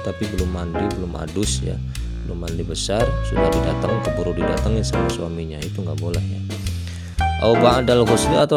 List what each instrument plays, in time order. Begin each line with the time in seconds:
Already playing: upright bass F2, upright piano C#5
0.22 snare
0.37 upright bass D#2, hi-hat pedal, ride
0.74 upright piano G#3 C4 D#4 F4
0.91 upright bass C#2, ride
1.27 muted upright bass stroke, snare
1.43 upright bass C2, hi-hat pedal, ride
1.95 upright bass A#1, ride
2.48 upright bass G#1, hi-hat pedal, ride
3.00 upright bass A1, upright piano C#5, ride
3.36 upright piano G3 B3 C#4 E4 B4
3.52 upright bass B1, hi-hat pedal, ride
3.89 upright piano C#5
4.05 upright bass G#1, upright piano D#5, ride
4.41 upright piano G3 A#3 C4 D#4
4.57 upright bass C2, hi-hat pedal, ride
4.93 upright piano G3 A#3 C4 F4, ride
5.09 upright bass D#2, ride
5.60 upright bass G#2, hi-hat pedal, ride
5.98 ride
6.14 upright bass G2, ride
6.50 snare
6.65 upright bass F2, hi-hat pedal, ride
7.18 upright bass E2, upright piano G5, ride
7.53 upright piano F3 A3 B3 E4 F5, muted upright bass stroke
7.69 upright bass D2, hi-hat pedal
7.89 snare
8.06 upright piano C3 G3 A3 D4 E4 G5, snare
8.23 upright bass C2, upright piano A5, kick, crash